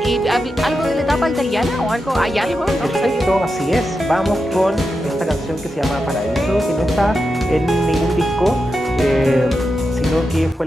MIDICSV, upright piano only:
0, 0, Header, 1, 2, 480
1, 0, Start_track
1, 0, Key_signature, 5, "major"
1, 0, Tempo, 525855
1, 47, Time_signature, 4, 2, 24, 8
1, 9604, End_track
2, 0, Start_track
2, 0, Title_t, "Upright piano"
2, 0, Program_c, 0, 0
2, 0, Control_c, 0, 64, 127
2, 0, Note_on_c, 0, 59, 54
2, 0, Note_on_c, 0, 63, 44
2, 0, Note_on_c, 0, 66, 49
2, 0, Note_on_c, 0, 71, 57
2, 38, Note_off_c, 0, 59, 0
2, 38, Note_on_c, 0, 59, 54
2, 42, Note_off_c, 0, 63, 0
2, 42, Note_on_c, 0, 47, 51
2, 42, Note_on_c, 0, 63, 55
2, 45, Note_off_c, 0, 66, 0
2, 45, Note_on_c, 0, 66, 55
2, 48, Note_on_c, 0, 68, 60
2, 247, Note_off_c, 0, 59, 0
2, 249, Note_off_c, 0, 63, 0
2, 251, Note_off_c, 0, 66, 0
2, 252, Note_off_c, 0, 68, 0
2, 278, Note_on_c, 0, 59, 58
2, 282, Note_on_c, 0, 63, 55
2, 286, Note_on_c, 0, 66, 55
2, 288, Note_on_c, 0, 70, 63
2, 692, Note_off_c, 0, 59, 0
2, 694, Note_off_c, 0, 63, 0
2, 696, Note_off_c, 0, 66, 0
2, 696, Note_off_c, 0, 70, 0
2, 728, Note_off_c, 0, 47, 0
2, 758, Note_on_c, 0, 59, 47
2, 760, Note_on_c, 0, 63, 49
2, 765, Note_on_c, 0, 66, 49
2, 768, Note_on_c, 0, 70, 57
2, 1571, Note_off_c, 0, 59, 0
2, 1571, Note_off_c, 0, 63, 0
2, 1574, Note_off_c, 0, 66, 0
2, 1575, Note_off_c, 0, 70, 0
2, 1959, Note_on_c, 0, 58, 75
2, 1961, Note_on_c, 0, 61, 60
2, 1964, Note_on_c, 0, 66, 65
2, 1968, Note_on_c, 0, 70, 82
2, 1981, Control_c, 0, 64, 0
2, 1983, Note_off_c, 0, 71, 0
2, 2146, Control_c, 0, 64, 127
2, 2167, Note_off_c, 0, 58, 0
2, 2169, Note_off_c, 0, 61, 0
2, 2170, Note_off_c, 0, 66, 0
2, 2172, Note_off_c, 0, 70, 0
2, 2196, Note_on_c, 0, 58, 73
2, 2197, Note_on_c, 0, 61, 69
2, 2201, Note_on_c, 0, 66, 66
2, 2204, Note_on_c, 0, 73, 81
2, 2610, Note_off_c, 0, 58, 0
2, 2611, Note_off_c, 0, 61, 0
2, 2613, Note_off_c, 0, 66, 0
2, 2614, Note_off_c, 0, 73, 0
2, 2674, Note_on_c, 0, 58, 50
2, 2679, Note_on_c, 0, 61, 54
2, 2680, Note_on_c, 0, 66, 48
2, 2685, Note_on_c, 0, 73, 59
2, 3488, Note_off_c, 0, 58, 0
2, 3490, Note_off_c, 0, 61, 0
2, 3491, Note_off_c, 0, 66, 0
2, 3493, Note_off_c, 0, 73, 0
2, 3875, Note_on_c, 0, 56, 55
2, 3877, Note_on_c, 0, 61, 58
2, 3879, Note_on_c, 0, 49, 48
2, 3881, Note_on_c, 0, 64, 49
2, 3886, Note_on_c, 0, 68, 64
2, 3900, Control_c, 0, 64, 0
2, 4085, Note_off_c, 0, 56, 0
2, 4085, Control_c, 0, 64, 127
2, 4086, Note_off_c, 0, 61, 0
2, 4088, Note_off_c, 0, 64, 0
2, 4090, Note_off_c, 0, 68, 0
2, 4114, Note_on_c, 0, 56, 63
2, 4119, Note_on_c, 0, 61, 56
2, 4122, Note_on_c, 0, 64, 55
2, 4124, Note_on_c, 0, 71, 66
2, 4529, Note_off_c, 0, 56, 0
2, 4531, Note_off_c, 0, 61, 0
2, 4533, Note_off_c, 0, 64, 0
2, 4534, Note_off_c, 0, 71, 0
2, 4566, Note_off_c, 0, 49, 0
2, 4597, Note_on_c, 0, 56, 61
2, 4603, Note_on_c, 0, 61, 58
2, 4603, Note_on_c, 0, 64, 59
2, 4608, Note_on_c, 0, 66, 56
2, 4664, Note_on_c, 0, 68, 65
2, 4672, Note_off_c, 0, 66, 0
2, 5320, Note_on_c, 0, 80, 53
2, 5324, Note_off_c, 0, 64, 0
2, 5325, Note_on_c, 0, 71, 49
2, 5355, Note_off_c, 0, 68, 0
2, 5409, Note_off_c, 0, 56, 0
2, 5412, Note_off_c, 0, 61, 0
2, 5450, Note_off_c, 0, 80, 0
2, 5452, Note_on_c, 0, 76, 54
2, 5453, Note_off_c, 0, 71, 0
2, 5459, Note_on_c, 0, 68, 44
2, 5556, Note_off_c, 0, 76, 0
2, 5560, Note_off_c, 0, 68, 0
2, 5562, Note_on_c, 0, 75, 54
2, 5567, Note_on_c, 0, 66, 51
2, 5691, Note_off_c, 0, 75, 0
2, 5694, Note_off_c, 0, 66, 0
2, 5695, Note_on_c, 0, 73, 54
2, 5699, Note_on_c, 0, 64, 48
2, 5794, Note_on_c, 0, 59, 57
2, 5799, Note_on_c, 0, 63, 53
2, 5801, Note_on_c, 0, 47, 49
2, 5801, Note_on_c, 0, 66, 55
2, 5805, Note_on_c, 0, 71, 65
2, 5817, Control_c, 0, 64, 0
2, 5925, Note_off_c, 0, 73, 0
2, 5927, Note_off_c, 0, 64, 0
2, 5961, Control_c, 0, 64, 127
2, 6004, Note_off_c, 0, 59, 0
2, 6006, Note_off_c, 0, 63, 0
2, 6007, Note_off_c, 0, 66, 0
2, 6010, Note_off_c, 0, 71, 0
2, 6038, Note_on_c, 0, 59, 59
2, 6040, Note_on_c, 0, 63, 60
2, 6045, Note_on_c, 0, 66, 58
2, 6048, Note_on_c, 0, 68, 60
2, 6450, Note_off_c, 0, 59, 0
2, 6451, Note_off_c, 0, 63, 0
2, 6454, Note_off_c, 0, 66, 0
2, 6455, Note_off_c, 0, 68, 0
2, 6486, Note_off_c, 0, 47, 0
2, 6520, Note_on_c, 0, 59, 48
2, 6522, Note_on_c, 0, 63, 45
2, 6525, Note_on_c, 0, 66, 52
2, 6529, Note_on_c, 0, 71, 61
2, 7330, Note_off_c, 0, 59, 0
2, 7331, Note_off_c, 0, 63, 0
2, 7332, Note_off_c, 0, 66, 0
2, 7335, Note_off_c, 0, 71, 0
2, 7719, Note_on_c, 0, 59, 62
2, 7723, Note_on_c, 0, 63, 51
2, 7724, Note_on_c, 0, 47, 49
2, 7725, Note_on_c, 0, 66, 56
2, 7729, Note_on_c, 0, 68, 64
2, 7926, Note_off_c, 0, 59, 0
2, 7928, Note_off_c, 0, 63, 0
2, 7929, Note_off_c, 0, 66, 0
2, 7931, Note_off_c, 0, 68, 0
2, 7962, Note_on_c, 0, 59, 61
2, 7965, Note_on_c, 0, 63, 55
2, 7968, Note_on_c, 0, 66, 54
2, 7972, Note_on_c, 0, 71, 71
2, 8372, Note_off_c, 0, 59, 0
2, 8374, Note_off_c, 0, 63, 0
2, 8375, Note_off_c, 0, 66, 0
2, 8377, Note_off_c, 0, 71, 0
2, 8408, Note_off_c, 0, 47, 0
2, 8440, Note_on_c, 0, 59, 53
2, 8445, Note_on_c, 0, 63, 53
2, 8448, Note_on_c, 0, 66, 48
2, 8451, Note_on_c, 0, 68, 60
2, 9250, Note_off_c, 0, 59, 0
2, 9253, Note_off_c, 0, 63, 0
2, 9254, Note_off_c, 0, 66, 0
2, 9256, Note_off_c, 0, 68, 0
2, 9604, End_track
0, 0, End_of_file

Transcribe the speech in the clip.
y algo de la etapa italiana o algo, ¿hay algo? ¿No? Perfecto, así es. Vamos con esta canción que se llama Paradiso, que no está en ningún disco, eh, sino que fue